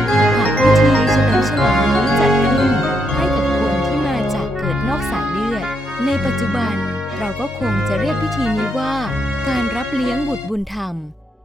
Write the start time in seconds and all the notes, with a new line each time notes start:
0.07 G#1 G#2 D#3 C4 G#4 C5 G#5 G#6
0.20 D#3 G#3 G#4 D#5
0.32 C4 C5 G#5
0.44 G#3 D#4 G#4 A#4 D#5 A#5 A#6
0.57 G#1 C4 D#4 G#4 C5 G#5 C6 C7
0.69 G#3 G#4 C5 D#5
0.82 C4 C5 D#5 G#5
0.94 G#3 G#4 A#4 D#5 G#5 A#5 A#6
1.06 G#1 C4 D#4 G#4 C5 D#5 G#5 G#6
1.19 G#3 G#4 C5 D#5
1.31 C4 F#4 G#4 C5 F#5 G#5 F#6
1.44 G#3 D#4 G#4 D#5
1.57 C#2 C#3 G#3 C#4 F4 C#5 F5 F6
1.70 G#3
1.82 C#4
1.95 F4 F#4 F#5 F#6
2.07 F#1 F#2 A#3 C#4 G#4 C#5 F#5 G#5 G#6
2.21 C#3
2.33 C#4
2.45 F#4 F#5 F#6
2.57 G#1 G#2 F#3 G#3 C4 F4 C5 F5 F#5 F6
2.71 D#3
2.83 C4 D#4 D#5 D#6
2.97 F#4
3.08 C#2 C#3 F3 G#3 C#4 C#5 F5 C#6
3.22 G#3
3.35 C#4
3.48 F4
3.60 F3 G#4
3.73 C#5
3.85 F5
3.98 F#3 G#5
4.11 G#3 F5
4.25 C#5
4.38 G#4
4.50 F#3 F4
4.55 F#4
4.62 C#2 C#3 F4 G#4
4.76 G#3
4.88 C#4
5.01 F4 F#4
5.11 G#3 G#4 F5
5.25 C#5
5.38 F5
5.50 F#4 G#5
5.61 G#3 F4 G#4 C#5 F5
5.74 C#5
5.86 D#4 G#4
5.98 F4
6.11 F#1 F#2 C#4
6.23 C#3
6.36 C#4
6.48 D#4
6.61 A#3 F#4 A#4 D#5
6.73 C#5
6.85 D#5
6.98 A#5
7.11 A#3 F#4 C#5 D#5
7.23 C#5
7.35 A#4
7.47 D#4
7.60 G#1 G#2 F4 C5
7.72 D#3
7.85 C4
7.97 F#4
8.08 A#3 F#4 G#4 A#4 C5 F5
8.21 C5
8.33 F#5
8.45 F#4 A#5
8.57 A#3 F4 F#4 C5 D#5 F#5
8.70 C5
8.81 D#4 A#4
8.94 F#4
9.00 D#4
9.06 C#2 C#3 C#4 C#5
9.19 G#3
9.31 C#4
9.43 F4
9.55 C#4 F4 C#5
9.68 F4
9.81 F5
9.93 C#6
10.04 C#4 F4 C#5 F5
10.17 C#5
10.30 F4
10.42 C#4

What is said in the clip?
หากพิธีเฉลิมฉลองนี้จัดขึ้นให้กับคนที่มาจากเกิดนอกสายเลือดในปัจจุบันเราก็คงจะเรียกพิธีนี้ว่าการรับเลี้ยงบุตรบุญธรรม